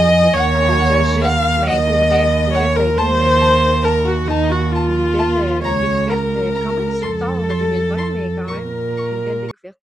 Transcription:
Already playing: F2 D#5 G#5
0.34 D#2 C#5 F#5
0.80 F#5
1.22 F5 F#5
1.67 D#2 D#5 F#5
2.11 F#5
2.53 C#5 F#5
2.76 A#4
2.97 D#2 C5 A5
3.41 A5
3.83 A#4 A5
4.05 F#4
4.28 D#2 D#4 A5
4.50 F#4
4.72 F4 A5
5.19 A5
5.63 C#2 C#5 A#5
6.09 A#4 A#5
6.55 A#5
7.02 F2 A4 C6
7.50 C6
7.98 C6
8.48 A#2 A#4 C#6
8.97 C#6

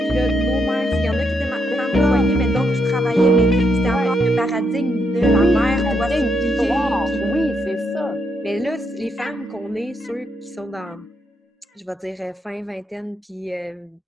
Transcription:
Already playing: G#3 A#3 C#4 D#4 A#4 D#5
0.10 A#1
0.29 D#5
0.92 D#2
1.13 C#5
1.93 C2 G3 A#3 C4 D#4 A#4
2.35 C2
2.56 C3
3.16 F#3 A#3 B3 D#4 A#4
3.38 B1
3.52 B4
3.60 A#4
4.20 B2
5.21 A#1 G#3 A#3 C#4 D#4 C#5
5.26 A#4

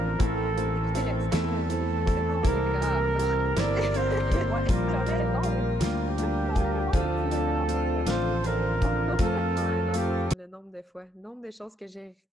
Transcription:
Already playing: A1 F3 C4 A#4
0.19 A1 E3 A3 C4 E4 A4, kick, closed hi-hat
0.56 E3 A3 C4 E4, closed hi-hat
0.94 A3 C4 E4, closed hi-hat
1.31 E2 E3 A3 C4 E4 A4, snare, closed hi-hat
1.68 A3 C4 E4, closed hi-hat
2.06 E3 A3 C4 E4, kick, closed hi-hat
2.43 C2 E3 A#3 C4 E4 G4, kick, closed hi-hat
2.47 A#4
2.80 A#3 C4 E4, closed hi-hat
3.18 A#3 C4 E4 G4, closed hi-hat
3.56 G1 A#3 C4 E4 D5, snare, closed hi-hat
3.93 A#3 C4 E4 C5, closed hi-hat
4.31 A#3 C4 E4, kick, closed hi-hat
4.68 A#1 F3 G3 A#3 F4 A#4, kick, closed hi-hat
5.05 G3 A#3 F4, closed hi-hat
5.42 G3 A#3 F4, closed hi-hat
5.79 D2 G3 A#3 F4, snare, closed hi-hat
5.84 G4
6.17 G3 A#3 D4 F4, closed hi-hat
6.55 G3 A#3 F4, kick, closed hi-hat
6.93 D2 D3 F3 A3 C4 D4 F4 A4, kick, closed hi-hat
7.31 A3 C4 D4 F4, closed hi-hat
7.68 C4 D4 F4, closed hi-hat
8.06 A1 A3 C4 D4 F4, snare, closed hi-hat
8.10 C5
8.44 C4 D4 F4 A#4, closed hi-hat
8.81 C4 D4 F4, kick, closed hi-hat
9.18 F2 A3 C4 F4 A4, kick, closed hi-hat
9.56 A3 C4 F4, closed hi-hat
9.94 A3 C4 F4 G4, closed hi-hat

